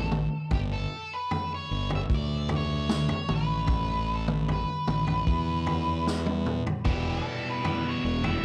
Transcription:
0.00 0.27 A1 medium
0.12 mid tom medium
0.51 0.85 G1 medium
0.51 0.59 G4 medium
0.51 kick loud
0.51 floor tom medium
0.73 1.13 A4 medium
1.14 1.53 B4 medium
1.31 floor tom medium
1.54 1.89 C#5 medium
1.71 2.04 G1 medium
1.90 floor tom medium
1.95 2.00 E5 medium
2.10 3.11 D2 medium
2.10 kick loud
2.15 2.49 D5 loud
2.49 floor tom medium
2.56 3.34 C#5 loud
2.89 snare medium
2.89 mid tom medium
3.09 floor tom medium
3.29 4.64 A1 medium
3.29 mid tom medium
3.35 4.13 B4 medium
3.67 kick loud
3.67 floor tom medium
4.15 4.24 A4 medium
4.28 mid tom medium
4.48 6.04 B4 medium
4.48 floor tom medium
4.88 5.22 A1 medium
4.88 mid tom medium
5.07 floor tom medium
5.27 6.61 E2 medium
5.27 kick loud
5.67 floor tom medium
6.07 snare medium
6.26 high tom medium
6.46 mid tom medium
6.67 floor tom medium
6.85 7.19 E1 medium
6.85 7.62 E2 medium
6.85 7.63 B2 medium
6.85 7.63 E3 medium
6.85 7.64 G3 medium
6.85 7.64 B3 medium
6.85 7.63 E4 loud
6.85 kick loud
6.85 floor tom medium
6.92 7.09 G4 medium
7.10 7.48 A4 medium
7.49 7.88 B4 medium
7.64 8.24 E2 medium
7.64 8.24 B2 medium
7.64 7.84 E3 medium
7.64 7.84 G3 medium
7.64 7.84 B3 loud
7.64 7.82 E4 medium
7.64 floor tom medium
7.84 8.03 E3 medium
7.84 8.04 G3 medium
7.84 8.04 B3 medium
7.84 8.04 E4 medium
7.89 8.24 C#5 medium
8.04 8.38 E1 medium
8.04 muted overdriven electric guitar stroke soft
8.23 8.44 E3 medium
8.23 8.44 G3 medium
8.23 8.44 B3 medium
8.23 8.44 E4 medium
8.23 8.44 E5 medium
8.23 floor tom medium

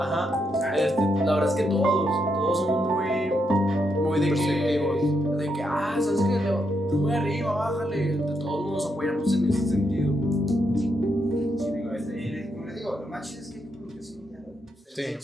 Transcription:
0.00 0.92 G2 soft
0.00 0.97 G3 soft
0.00 0.77 C5 soft
0.00 0.12 E5 soft
0.00 0.32 G5 soft
0.00 0.97 C6 soft
0.12 0.45 E5 soft
0.32 0.66 G5 soft
0.54 0.87 E5 soft
0.77 0.97 C5 soft
0.97 3.48 G2 medium
0.97 1.31 A5 soft
1.20 1.53 E5 soft
1.41 1.74 C5 soft
1.64 1.96 G3 soft
1.84 2.16 C6 medium
2.06 2.38 A5 soft
2.27 2.59 E5 soft
2.48 2.80 C5 soft
2.68 3.01 E5 soft
2.89 3.22 A5 soft
3.10 3.43 E5 soft
3.31 3.51 C5 soft
3.50 6.14 G2 medium
3.50 3.84 A#5 medium
3.75 4.08 D5 soft
3.95 4.29 A#4 soft
4.16 4.51 D3 soft
4.16 4.50 D4 soft
4.38 4.72 A#5 soft
4.60 4.94 D5 soft
4.82 5.16 A#4 soft
5.02 5.38 D3 soft
5.02 5.38 D4 soft
5.25 5.61 D5 soft
5.47 5.85 A#5 soft
5.71 6.09 D5 soft
5.95 6.34 D4 soft
5.95 6.33 A#4 soft
6.18 9.23 G2 soft
6.18 6.57 A#5 soft
6.43 6.83 D5 soft
6.68 7.08 A#4 soft
6.92 7.33 D3 soft
6.92 7.32 D4 soft
7.14 7.57 A#5 soft
7.41 7.83 D5 soft
7.67 8.10 A#4 soft
7.94 8.36 D3 soft
7.94 8.36 D4 soft
8.19 8.62 D5 soft
8.47 8.90 A#5 soft
8.74 9.16 D5 soft
9.01 9.27 D4 soft
9.01 9.27 A#4 soft
9.26 13.22 G1 soft
9.49 13.45 D2 soft
9.73 13.69 G2 soft
9.98 13.86 D3 soft
10.22 13.85 G3 soft
10.49 13.86 A#3 soft
10.74 13.85 D4 soft
11.03 13.85 G4 soft
11.31 13.86 A#4 soft
11.60 13.85 D5 soft

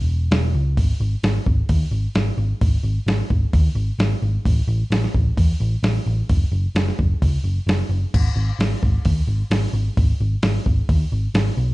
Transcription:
0.00 0.29 E1 medium
0.31 0.53 E1 medium
0.31 snare loud
0.31 open hi-hat medium
0.54 0.76 C#2 medium
0.77 0.92 G#1 medium
0.77 kick loud
0.77 open hi-hat medium
1.00 1.15 G#1 medium
1.23 1.38 G#1 medium
1.23 snare medium
1.23 open hi-hat medium
1.46 1.61 G#1 medium
1.46 kick medium
1.69 1.84 D#2 medium
1.69 kick loud
1.69 open hi-hat medium
1.91 2.06 G#1 medium
2.15 2.30 G#1 medium
2.15 snare loud
2.15 open hi-hat medium
2.37 2.52 G#1 medium
2.61 2.76 G#1 loud
2.61 kick loud
2.61 open hi-hat medium
2.83 2.98 G#1 medium
3.06 3.21 G#1 medium
3.06 snare loud
3.06 open hi-hat medium
3.30 3.45 G#1 medium
3.30 kick medium
3.53 3.68 D#2 medium
3.53 kick loud
3.53 open hi-hat medium
3.75 3.90 G#1 medium
3.98 4.13 G#1 medium
3.98 snare loud
3.98 open hi-hat soft
4.22 4.37 G#1 medium
4.45 4.60 A1 loud
4.45 kick loud
4.45 open hi-hat medium
4.67 4.82 A1 medium
4.90 5.05 A1 medium
4.90 snare loud
4.90 open hi-hat medium
5.04 snare soft
5.14 5.29 A1 medium
5.14 kick medium
5.37 5.52 E2 medium
5.37 kick loud
5.37 open hi-hat medium
5.60 5.75 A1 medium
5.83 5.97 A1 medium
5.83 snare loud
5.83 open hi-hat medium
6.06 6.21 A1 medium
6.29 6.44 F#1 medium
6.29 kick loud
6.29 open hi-hat medium
6.52 6.66 F#1 medium
6.75 6.89 F#1 medium
6.75 snare loud
6.75 open hi-hat medium
6.88 snare soft
6.99 7.13 F#1 medium
6.99 kick medium
7.22 7.36 C#2 loud
7.22 kick loud
7.22 open hi-hat medium
7.44 7.58 F#1 medium
7.67 7.81 F#1 medium
7.67 snare loud
7.67 open hi-hat medium
7.89 8.04 F#1 medium
8.14 8.28 G#1 medium
8.14 kick loud
8.14 crash medium
8.35 8.50 G#1 medium
8.59 8.74 G#1 medium
8.59 snare loud
8.59 open hi-hat medium
8.83 8.97 G#1 medium
8.83 kick medium
9.05 9.20 D#2 medium
9.05 kick loud
9.05 open hi-hat medium
9.27 9.42 G#1 medium
9.50 9.65 G#1 medium
9.50 snare loud
9.50 open hi-hat medium
9.73 9.88 G#1 medium
9.97 10.12 G#1 medium
9.97 kick loud
9.97 open hi-hat medium
10.20 10.35 G#1 medium
10.43 10.58 G#1 medium
10.43 snare loud
10.43 open hi-hat medium
10.66 10.81 G#1 medium
10.66 kick medium
10.89 11.04 D#2 medium
10.89 kick loud
10.89 open hi-hat medium
11.12 11.27 G#1 medium
11.34 11.49 G#1 medium
11.34 snare loud
11.34 open hi-hat soft
11.57 11.74 B1 medium

